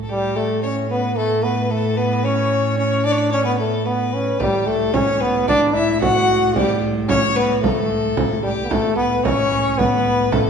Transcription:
Already playing: A2
0.03 A4
0.09 A2 G3 G4
0.36 A3 A4
0.63 C#4 C#5
0.90 B3 B4
1.17 A3 A4
1.44 B3 B4
1.71 A3 A4
1.97 B3 B4
2.24 C#4 C#5
2.78 C#4 C#5
3.05 D4 D5
3.12 C#5
3.18 D5
3.31 C#4 C#5
3.44 B3 B4
3.58 A3 A4
3.85 B3 B4
4.14 C#4
4.39 A2 G3 G4, frame drum
4.67 A3 A4, frame drum
4.94 C#4 C#5, frame drum
5.20 B3 B4
5.47 D4 D5, frame drum
5.75 E4 E5, frame drum
6.01 F#4 F#5, frame drum
6.56 G3 G4, frame drum
6.83 frame drum
7.08 C#4 C#5, frame drum
7.35 B3 B4
7.61 A3 A4, frame drum
8.17 frame drum
8.43 G3 G4
8.64 B3
8.69 A2 A3 A4, frame drum
8.96 B3 B4
9.24 C#4 C#5, frame drum
9.78 B3 B4, frame drum
10.32 A3 A4, frame drum

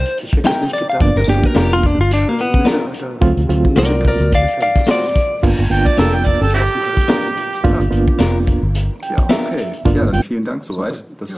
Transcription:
Already playing: C5
0.06 closed hi-hat
0.18 closed hi-hat
0.33 kick, closed hi-hat
0.44 G3 D#4 E4 A#4 G5, snare, closed hi-hat
0.61 snare
0.73 D5, closed hi-hat
0.90 F5
1.00 G1 F3 A#3 B3 D4 D5, kick, closed hi-hat
1.16 G1 A#4, snare
1.28 G1 F3 A#3 B3 D4 G4, snare, closed hi-hat
1.44 A#4, kick
1.55 F1 B3 D4 F4 G4 A#4, snare, closed hi-hat
1.73 F4
1.83 D4, kick, closed hi-hat
1.98 G1 F4
2.11 D4, closed hi-hat
2.29 A#3
2.39 B3, closed hi-hat
2.54 kick
2.65 B3 D4 F4 A#4, snare, closed hi-hat
2.94 closed hi-hat
3.21 D2 F#3 A3 C4 F4, kick, closed hi-hat
3.37 D2, closed hi-hat
3.49 D2 F#3 A3 C4 F4, closed hi-hat
3.65 kick
3.76 C2 A3 F4 F#4 A#4 C5 D5, snare, closed hi-hat
3.93 closed hi-hat
4.05 A#4 D5, kick, open hi-hat
4.20 D2, closed hi-hat
4.32 D5 F5, kick, closed hi-hat
4.48 closed hi-hat
4.60 D5 F5, closed hi-hat
4.76 kick, snare, closed hi-hat
4.87 A3 F4 F#4 C5, snare, closed hi-hat
4.91 D5
5.04 snare
5.16 kick, closed hi-hat
5.43 G1 A#3 B3 D4 F4, kick, crash
5.59 G1
5.70 G1 A#3 B3 D4 F4 G5, closed hi-hat
5.86 D5, kick
5.98 F1 B3 D4 F4 A4 A#4, snare, closed hi-hat
6.14 G5
6.26 D5, kick, closed hi-hat
6.41 G1 A4, closed hi-hat
6.54 C4 E4 G4, closed hi-hat
6.82 closed hi-hat
6.97 kick
7.08 B3 D4 F4 A#4, snare, closed hi-hat
7.25 snare
7.37 closed hi-hat
7.53 closed hi-hat
7.64 G1 A#3 B3 D4 F4, kick, closed hi-hat
7.80 G1, closed hi-hat
7.90 G1 A#3 B3 D4 F4, closed hi-hat
8.08 kick
8.19 F1 B3 D4 F4 A#4, snare, closed hi-hat
8.47 kick, closed hi-hat
8.63 G1
8.75 closed hi-hat
9.03 G5, closed hi-hat
9.18 kick, closed hi-hat
9.29 B3 D4 F4 A#4 E5, snare, closed hi-hat
9.58 closed hi-hat
9.73 closed hi-hat
9.85 G1 A#3 B3 D4 F4, kick, closed hi-hat
10.01 G1
10.13 G1 A#3 B3 D4 F4 G5, closed hi-hat

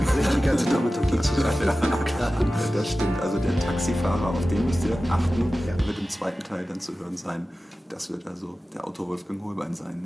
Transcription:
Already playing: F3 G3 A3
0.08 C2 F4 G4 A4, kick, closed hi-hat, tambourine
0.45 F3, kick, closed hi-hat, tambourine
0.65 C4 F4 G4 A4, snare, clap, closed hi-hat, tambourine
1.03 F2, kick, open hi-hat, tambourine
1.14 D#2
1.24 D2 D3 D4 F4 A4, kick, closed hi-hat, tambourine
1.44 snare
1.61 D#2 F4, closed hi-hat, tambourine
1.82 D2 D4 E4 F4 G4 A4 D5, snare, clap, closed hi-hat, tambourine
1.90 F4
2.20 A1, closed hi-hat, tambourine
2.32 snare
2.41 A2 D4 F4 G4, kick
2.48 A4
2.80 tambourine
2.89 A1
2.99 D4 E4 F4 A4 D5, clap, tambourine
3.06 F4
3.36 A#1, tambourine
3.47 F#2, snare
3.55 F1 F2 F3 G3 A3 C4 F4 G4, kick, crash, tambourine
3.59 G4 A4
3.95 floor tom
4.01 snare
4.06 floor tom
4.14 snare
4.22 floor tom
4.34 snare
4.43 floor tom
4.54 snare
4.60 floor tom
4.67 snare
4.72 floor tom
4.82 snare
4.92 floor tom
5.03 snare
5.12 floor tom
5.19 snare
5.25 floor tom
5.32 snare
5.41 floor tom
5.53 snare
5.79 kick, crash

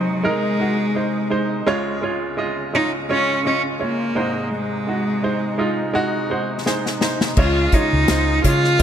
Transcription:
Already playing: G#1 G#2 C3 F#3 G#3 D#4 C5
0.23 G#3 D#4 A#4
0.60 G#3 D#4 F#4
0.95 G#3 D#4 C5
1.30 G#3 D#4 C5
1.66 C#2 C#3 G#3 F4 C#5
2.02 G#3 F4 C#5
2.37 G#3 F4 D#5
2.73 G#3 D#4 F4 C#5
3.09 G#3 C#4 F4 C#5
3.45 G#3 C#4 F4 D#5
3.79 G#3 A#3 F4 C#5
4.15 G#1 G#2 C3 G#3 D#4 C5
4.55 G#3
4.87 G#3 D#4 F#4
5.23 G#3 D#4 C5
5.58 G#3 D#4 F4
5.94 G#3 D#4 F#4
6.30 G#3 D#4 C5 F#5
6.66 G#3 D#4 C5 G#5, snare
6.86 snare
7.01 G#3 D#4 C5 A#5, snare
7.21 snare
7.36 C#2 C#3 G#3 F4 C#5, kick, crash
7.72 G#3 D#4 F4 C#5, kick, closed hi-hat
7.93 C#2
8.08 C#2 G#3 F4 C5, snare, closed hi-hat
8.44 C#3 G#3 F4 C#5, kick, closed hi-hat
8.64 snare
8.79 G#3

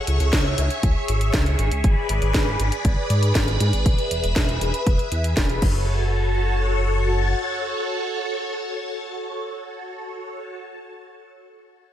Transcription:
Already playing: G#4 C#5 E5 C#6
0.07 C#2, closed hi-hat
0.20 C#2, closed hi-hat
0.33 C#2, kick, snare, closed hi-hat
0.58 C#2, closed hi-hat
0.70 closed hi-hat
0.83 C#2, kick, closed hi-hat
1.08 G#1, closed hi-hat
1.21 closed hi-hat
1.34 C#2, kick, snare, closed hi-hat
1.46 closed hi-hat
1.59 G#1, closed hi-hat
1.72 C#2, closed hi-hat
1.84 G#1 B4 D5 B5, kick, closed hi-hat
2.09 G#1, closed hi-hat
2.22 G#1, closed hi-hat
2.34 G#1, kick, snare, closed hi-hat
2.60 G#1, closed hi-hat
2.72 closed hi-hat
2.85 G#1, kick, closed hi-hat
3.10 G#2, closed hi-hat
3.23 closed hi-hat
3.35 G#1, kick, snare, closed hi-hat
3.48 closed hi-hat
3.60 G#2, closed hi-hat
3.73 G#1, closed hi-hat
3.86 E1 E5, kick, closed hi-hat
3.99 closed hi-hat
4.11 E1, closed hi-hat
4.24 E1, closed hi-hat
4.36 E1, kick, snare, closed hi-hat
4.49 closed hi-hat
4.61 E1, closed hi-hat
4.74 closed hi-hat
4.87 E1, kick, closed hi-hat
4.99 closed hi-hat
5.12 E2, closed hi-hat
5.24 closed hi-hat
5.37 E1, kick, snare, closed hi-hat
5.50 closed hi-hat
5.62 F#1 F#4 A4 C#5 A5, kick, crash

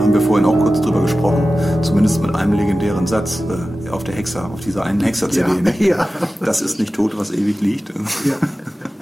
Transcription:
Already playing: B1 A3 D#4 F#4 B4 D#5 F#5 A5 B5
0.26 D#4
0.52 E1 E5
0.91 B1
1.29 E2
1.68 B2
2.08 E3
2.50 G#3
2.94 B3
3.39 E4

